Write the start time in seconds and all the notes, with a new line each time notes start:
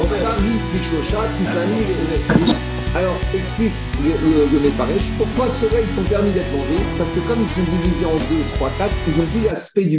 Already playing: D4 B4
0.03 B1 B2 F#3 B3, kick
0.38 B1 B2 F#3 B3 E4 B4, kick, china
0.73 B1 B2 F#3 B3
1.08 B1 B2 F#3 B3 D4 B4, kick, china
1.45 A2 B2 F#3 B3
1.80 B1 B2 F#3 B3 D4 B4, china
2.16 B1 B2 F#3 B3, kick
2.51 B1 B2 F#3 B3 F#4 D5, snare, china
2.87 B1 B2 F#3 B3, kick
3.22 B1 B2 F#3 B3, kick, china
3.58 G#1 B2 F#3 B3
3.92 F#1 F#2 C#3 F#3 C#4 A4, kick, china
4.28 F#1 F#2 C#3 F#3
4.64 F#1 F#2 C#3 F#3 A3 F#4, china
5.00 F#1 F#2 C#3 F#3, kick
5.33 F#1 F#2 C#3 F#3 C#4 A4, china
5.37 snare
5.71 F#1 F#2 C#3 F#3, kick
6.04 F#1 F#2 C#3 F#3 F#4 C#5, kick, china
6.40 F#1 F#2 C#3 F#3
6.76 E1 E2 B2 E3 E4 B4, kick, china
7.11 D2 E2 B2 E3
7.46 E1 E2 B2 E3 E4 B4, china
7.83 E1 E2 B2 E3, kick
8.17 E1 E2 B2 E3 G#4 E5, snare, china
8.54 E1 E2 B2 E3, kick
8.89 E1 E2 B2 E3 F#4 D5, kick, china
9.26 C#2 E2 B2 E3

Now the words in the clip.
Targis, Rishkosha, Tissani. Alors, explique le, le, pourquoi ceux-là, ils sont permis d'être mangés? Parce que comme ils sont divisés en 2, 3, 4, ils n'ont plus l'aspect du